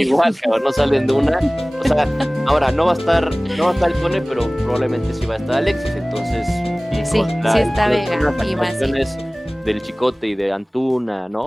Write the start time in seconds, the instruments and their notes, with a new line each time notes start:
0.46 flute C5
0.77 nylon-string guitar A2 A3 C4 E4 B4, kick, cross-stick, ride
0.94 flute D5
1.08 nylon-string guitar C4 E4 B4, flute E5, cross-stick, ride
1.23 kick, ride
1.41 nylon-string guitar E3, kick, ride
1.57 nylon-string guitar C4 E4 B4, cross-stick
1.71 flute C5, ride
1.84 nylon-string guitar C3 A3 C4 F#4, kick, cross-stick, ride
2.04 nylon-string guitar D3, kick, ride
2.21 cross-stick
2.35 nylon-string guitar A3 C4 F#4, ride
2.47 nylon-string guitar A2, kick, ride
2.67 nylon-string guitar G#2, kick, cross-stick, ride
2.84 nylon-string guitar A3 C4 F#4
2.98 flute A4, cross-stick, ride
3.13 nylon-string guitar C4 D4 G4, kick, ride
3.31 nylon-string guitar G2 G3, kick, cross-stick, ride
3.48 flute B4
3.61 nylon-string guitar C4 D4 G4, flute C5, cross-stick, ride
3.76 kick, ride
3.94 nylon-string guitar D3, kick, ride
4.10 nylon-string guitar C4 D4 G4, cross-stick
4.25 flute A4, ride
4.38 nylon-string guitar D3 E3 C4 E4, kick, cross-stick, ride
4.58 nylon-string guitar A2, kick, ride
4.74 cross-stick
4.88 nylon-string guitar E3 C4 E4, ride
5.01 nylon-string guitar E3, kick, ride
5.21 nylon-string guitar A2 E3, kick, cross-stick, ride
5.38 nylon-string guitar E3 C4 E4
5.52 flute D5, cross-stick, ride
5.67 nylon-string guitar F3 B3 D4, kick, ride
5.85 nylon-string guitar B2, kick, cross-stick, ride
6.01 flute E5
6.15 nylon-string guitar F3 B3 D4, flute F5, cross-stick, ride
6.30 kick, ride
6.48 nylon-string guitar B2 F3, kick, ride
6.64 nylon-string guitar F3 B3 D4, cross-stick
6.79 flute E5, ride
6.91 nylon-string guitar D3 B3 D4, kick, cross-stick, ride
6.96 nylon-string guitar G#4
7.11 nylon-string guitar E3, kick, ride
7.28 flute F5, cross-stick
7.42 nylon-string guitar B3 D4 G#4, flute G#5, ride
7.55 nylon-string guitar B2, kick, ride
7.74 nylon-string guitar B2, kick, cross-stick, ride
7.92 nylon-string guitar B3 D4 G#4
8.05 flute C5, cross-stick, ride
8.20 nylon-string guitar E3 C4 E4, kick, ride
8.38 nylon-string guitar A2, kick, cross-stick, ride
8.57 flute D5
8.69 cross-stick, ride
8.84 nylon-string guitar E3 C4 E4, flute E5, kick, ride
9.02 nylon-string guitar E3, kick, ride
9.18 cross-stick
9.32 nylon-string guitar E3 C4 E4, flute D5, ride
9.45 nylon-string guitar E3, flute C5, kick, cross-stick, ride
9.65 nylon-string guitar A2 E3 A3 C4 E4, kick, ride
9.82 nylon-string guitar E3 C4 E4, cross-stick
9.96 ride
10.09 nylon-string guitar E3, kick, ride
10.29 nylon-string guitar E3 C4 E4, kick, cross-stick, ride
10.59 cross-stick, ride
10.74 kick, ride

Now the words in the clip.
Igual, no salen de una. O sea, ahora no va a estar, no va a estar el Cone, pero probablemente sí va a estar Alexis, entonces. Y sí, sí está Vega y más. Del Chicote y de Antuna, ¿no?